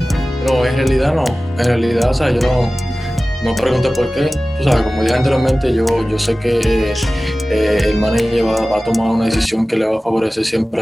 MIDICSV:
0, 0, Header, 1, 6, 480
1, 0, Start_track
1, 0, Key_signature, -5, "major"
1, 0, Tempo, 769231
1, 65, Time_signature, 6, 3, 24, 8
1, 5898, End_track
2, 0, Start_track
2, 0, Title_t, "Lead electric guitar"
2, 0, Program_c, 0, 29
2, 89, Note_on_c, 0, 68, 64
2, 592, Note_off_c, 0, 68, 0
2, 1516, Note_on_c, 0, 77, 83
2, 1992, Note_off_c, 0, 77, 0
2, 1995, Note_on_c, 0, 75, 63
2, 2233, Note_off_c, 0, 75, 0
2, 2236, Note_on_c, 0, 73, 77
2, 2956, Note_on_c, 0, 78, 87
2, 2972, Note_off_c, 0, 73, 0
2, 3411, Note_off_c, 0, 78, 0
2, 3411, Note_on_c, 0, 77, 87
2, 3645, Note_off_c, 0, 77, 0
2, 4157, Note_on_c, 0, 68, 73
2, 4395, Note_off_c, 0, 68, 0
2, 4398, Note_on_c, 0, 70, 80
2, 4866, Note_off_c, 0, 70, 0
2, 4869, Note_on_c, 0, 72, 73
2, 5090, Note_off_c, 0, 72, 0
2, 5111, Note_on_c, 0, 77, 94
2, 5898, Note_off_c, 0, 77, 0
2, 5898, End_track
3, 0, Start_track
3, 0, Title_t, "Grand piano"
3, 0, Program_c, 1, 0
3, 0, Control_c, 1, 64, 127
3, 0, Note_on_c, 1, 59, 51
3, 0, Note_on_c, 1, 64, 56
3, 0, Note_on_c, 1, 66, 49
3, 0, Note_on_c, 1, 67, 47
3, 0, Note_on_c, 1, 68, 57
3, 63, Note_on_c, 1, 49, 61
3, 73, Control_c, 1, 64, 0
3, 74, Note_off_c, 1, 64, 0
3, 75, Note_off_c, 1, 59, 0
3, 75, Note_on_c, 1, 59, 61
3, 77, Note_off_c, 1, 66, 0
3, 77, Note_off_c, 1, 67, 0
3, 77, Note_off_c, 1, 68, 0
3, 80, Note_on_c, 1, 63, 59
3, 92, Note_on_c, 1, 65, 78
3, 190, Control_c, 1, 64, 127
3, 614, Note_off_c, 1, 49, 0
3, 619, Note_off_c, 1, 59, 0
3, 622, Note_off_c, 1, 63, 0
3, 628, Note_off_c, 1, 65, 0
3, 780, Note_on_c, 1, 49, 52
3, 790, Note_on_c, 1, 59, 59
3, 798, Note_on_c, 1, 63, 52
3, 809, Note_on_c, 1, 65, 69
3, 1332, Note_off_c, 1, 49, 0
3, 1337, Note_off_c, 1, 59, 0
3, 1341, Note_off_c, 1, 63, 0
3, 1346, Note_off_c, 1, 65, 0
3, 1506, Note_on_c, 1, 54, 61
3, 1512, Control_c, 1, 64, 0
3, 1516, Note_on_c, 1, 65, 64
3, 1524, Note_on_c, 1, 68, 61
3, 1531, Note_on_c, 1, 70, 75
3, 1642, Control_c, 1, 64, 127
3, 2055, Note_off_c, 1, 54, 0
3, 2060, Note_off_c, 1, 65, 0
3, 2064, Note_off_c, 1, 68, 0
3, 2067, Note_off_c, 1, 70, 0
3, 2224, Note_on_c, 1, 54, 51
3, 2231, Note_on_c, 1, 65, 45
3, 2242, Note_on_c, 1, 68, 47
3, 2251, Note_on_c, 1, 73, 53
3, 2774, Note_off_c, 1, 54, 0
3, 2778, Note_off_c, 1, 65, 0
3, 2783, Note_off_c, 1, 68, 0
3, 2787, Note_off_c, 1, 73, 0
3, 2942, Note_on_c, 1, 51, 69
3, 2952, Control_c, 1, 64, 0
3, 2954, Note_on_c, 1, 63, 62
3, 2962, Note_on_c, 1, 66, 65
3, 2969, Note_on_c, 1, 73, 70
3, 3081, Control_c, 1, 64, 127
3, 3493, Note_off_c, 1, 51, 0
3, 3499, Note_off_c, 1, 63, 0
3, 3503, Note_off_c, 1, 66, 0
3, 3506, Note_off_c, 1, 73, 0
3, 3662, Note_on_c, 1, 56, 62
3, 3669, Note_on_c, 1, 63, 54
3, 3671, Control_c, 1, 64, 0
3, 3678, Note_on_c, 1, 66, 57
3, 3688, Note_on_c, 1, 70, 56
3, 3717, Note_off_c, 1, 70, 0
3, 3729, Note_on_c, 1, 72, 69
3, 3800, Control_c, 1, 64, 127
3, 4213, Note_off_c, 1, 56, 0
3, 4217, Note_off_c, 1, 63, 0
3, 4221, Note_off_c, 1, 66, 0
3, 4246, Note_off_c, 1, 72, 0
3, 4383, Note_on_c, 1, 49, 68
3, 4390, Note_on_c, 1, 60, 54
3, 4392, Control_c, 1, 64, 0
3, 4401, Note_on_c, 1, 65, 61
3, 4412, Note_on_c, 1, 75, 78
3, 4488, Control_c, 1, 64, 127
3, 4933, Note_off_c, 1, 49, 0
3, 4937, Note_off_c, 1, 60, 0
3, 4942, Note_off_c, 1, 65, 0
3, 4948, Note_off_c, 1, 75, 0
3, 5104, Note_on_c, 1, 46, 60
3, 5112, Note_on_c, 1, 56, 46
3, 5113, Control_c, 1, 64, 0
3, 5120, Note_on_c, 1, 66, 49
3, 5131, Note_on_c, 1, 74, 58
3, 5230, Control_c, 1, 64, 127
3, 5654, Note_off_c, 1, 46, 0
3, 5658, Note_off_c, 1, 56, 0
3, 5662, Note_off_c, 1, 66, 0
3, 5667, Note_off_c, 1, 74, 0
3, 5815, Note_on_c, 1, 51, 79
3, 5825, Note_on_c, 1, 58, 76
3, 5832, Control_c, 1, 64, 0
3, 5837, Note_on_c, 1, 66, 78
3, 5847, Note_on_c, 1, 73, 83
3, 5898, Note_off_c, 1, 51, 0
3, 5898, Note_off_c, 1, 58, 0
3, 5898, Note_off_c, 1, 66, 0
3, 5898, Note_off_c, 1, 73, 0
3, 5898, End_track
4, 0, Start_track
4, 0, Title_t, "Clean electric guitar"
4, 0, Program_c, 2, 27
4, 1144, Note_on_c, 2, 65, 57
4, 1148, Note_on_c, 2, 56, 54
4, 1258, Note_off_c, 2, 65, 0
4, 1260, Note_off_c, 2, 56, 0
4, 1269, Note_on_c, 2, 68, 66
4, 1274, Note_on_c, 2, 59, 60
4, 1381, Note_off_c, 2, 68, 0
4, 1384, Note_off_c, 2, 59, 0
4, 1388, Note_on_c, 2, 63, 57
4, 1615, Note_off_c, 2, 63, 0
4, 5898, End_track
5, 0, Start_track
5, 0, Title_t, "Fingered electric bass"
5, 0, Program_c, 3, 33
5, 67, Note_on_c, 3, 37, 100
5, 521, Note_off_c, 3, 37, 0
5, 545, Note_on_c, 3, 39, 66
5, 761, Note_off_c, 3, 39, 0
5, 792, Note_on_c, 3, 41, 72
5, 1244, Note_off_c, 3, 41, 0
5, 1269, Note_on_c, 3, 29, 64
5, 1483, Note_off_c, 3, 29, 0
5, 1507, Note_on_c, 3, 30, 75
5, 1961, Note_off_c, 3, 30, 0
5, 1987, Note_on_c, 3, 29, 74
5, 2681, Note_off_c, 3, 29, 0
5, 2710, Note_on_c, 3, 38, 63
5, 2924, Note_off_c, 3, 38, 0
5, 2947, Note_on_c, 3, 39, 94
5, 3401, Note_off_c, 3, 39, 0
5, 3425, Note_on_c, 3, 39, 66
5, 3667, Note_on_c, 3, 32, 78
5, 3676, Note_off_c, 3, 39, 0
5, 4121, Note_off_c, 3, 32, 0
5, 4147, Note_on_c, 3, 36, 72
5, 4362, Note_off_c, 3, 36, 0
5, 4386, Note_on_c, 3, 37, 91
5, 4840, Note_off_c, 3, 37, 0
5, 4866, Note_on_c, 3, 36, 80
5, 5112, Note_off_c, 3, 36, 0
5, 5112, Note_on_c, 3, 34, 86
5, 5594, Note_off_c, 3, 34, 0
5, 5594, Note_on_c, 3, 38, 63
5, 5806, Note_off_c, 3, 38, 0
5, 5829, Note_on_c, 3, 39, 82
5, 5898, Note_off_c, 3, 39, 0
5, 5898, End_track
6, 0, Start_track
6, 0, Title_t, "Drums"
6, 64, Note_on_c, 9, 36, 83
6, 64, Note_on_c, 9, 42, 58
6, 126, Note_off_c, 9, 42, 0
6, 127, Note_off_c, 9, 36, 0
6, 299, Note_on_c, 9, 42, 43
6, 362, Note_off_c, 9, 42, 0
6, 543, Note_on_c, 9, 36, 81
6, 544, Note_on_c, 9, 42, 58
6, 605, Note_off_c, 9, 36, 0
6, 607, Note_off_c, 9, 42, 0
6, 786, Note_on_c, 9, 42, 57
6, 794, Note_on_c, 9, 26, 105
6, 849, Note_off_c, 9, 42, 0
6, 857, Note_off_c, 9, 26, 0
6, 1025, Note_on_c, 9, 42, 49
6, 1087, Note_off_c, 9, 42, 0
6, 1259, Note_on_c, 9, 42, 86
6, 1266, Note_on_c, 9, 36, 74
6, 1321, Note_off_c, 9, 42, 0
6, 1328, Note_off_c, 9, 36, 0
6, 1504, Note_on_c, 9, 36, 84
6, 1504, Note_on_c, 9, 42, 57
6, 1567, Note_off_c, 9, 36, 0
6, 1567, Note_off_c, 9, 42, 0
6, 1738, Note_on_c, 9, 42, 44
6, 1801, Note_off_c, 9, 42, 0
6, 1984, Note_on_c, 9, 36, 86
6, 1988, Note_on_c, 9, 42, 63
6, 2046, Note_off_c, 9, 36, 0
6, 2050, Note_off_c, 9, 42, 0
6, 2229, Note_on_c, 9, 42, 56
6, 2238, Note_on_c, 9, 26, 92
6, 2292, Note_off_c, 9, 42, 0
6, 2300, Note_off_c, 9, 26, 0
6, 2466, Note_on_c, 9, 42, 50
6, 2528, Note_off_c, 9, 42, 0
6, 2698, Note_on_c, 9, 42, 70
6, 2760, Note_off_c, 9, 42, 0
6, 2944, Note_on_c, 9, 36, 79
6, 2944, Note_on_c, 9, 42, 60
6, 3006, Note_off_c, 9, 36, 0
6, 3007, Note_off_c, 9, 42, 0
6, 3174, Note_on_c, 9, 42, 41
6, 3236, Note_off_c, 9, 42, 0
6, 3422, Note_on_c, 9, 36, 88
6, 3425, Note_on_c, 9, 42, 67
6, 3484, Note_off_c, 9, 36, 0
6, 3488, Note_off_c, 9, 42, 0
6, 3665, Note_on_c, 9, 42, 60
6, 3673, Note_on_c, 9, 26, 102
6, 3727, Note_off_c, 9, 42, 0
6, 3735, Note_off_c, 9, 26, 0
6, 3902, Note_on_c, 9, 42, 49
6, 3965, Note_off_c, 9, 42, 0
6, 4138, Note_on_c, 9, 42, 80
6, 4145, Note_on_c, 9, 36, 81
6, 4201, Note_off_c, 9, 42, 0
6, 4207, Note_off_c, 9, 36, 0
6, 4384, Note_on_c, 9, 36, 87
6, 4385, Note_on_c, 9, 42, 58
6, 4447, Note_off_c, 9, 36, 0
6, 4447, Note_off_c, 9, 42, 0
6, 4617, Note_on_c, 9, 42, 44
6, 4679, Note_off_c, 9, 42, 0
6, 4863, Note_on_c, 9, 36, 91
6, 4865, Note_on_c, 9, 42, 59
6, 4926, Note_off_c, 9, 36, 0
6, 4927, Note_off_c, 9, 42, 0
6, 5106, Note_on_c, 9, 42, 57
6, 5115, Note_on_c, 9, 26, 114
6, 5169, Note_off_c, 9, 42, 0
6, 5177, Note_off_c, 9, 26, 0
6, 5348, Note_on_c, 9, 42, 48
6, 5411, Note_off_c, 9, 42, 0
6, 5582, Note_on_c, 9, 42, 78
6, 5644, Note_off_c, 9, 42, 0
6, 5826, Note_on_c, 9, 36, 82
6, 5827, Note_on_c, 9, 42, 57
6, 5889, Note_off_c, 9, 36, 0
6, 5889, Note_off_c, 9, 42, 0
6, 5898, End_track
0, 0, End_of_file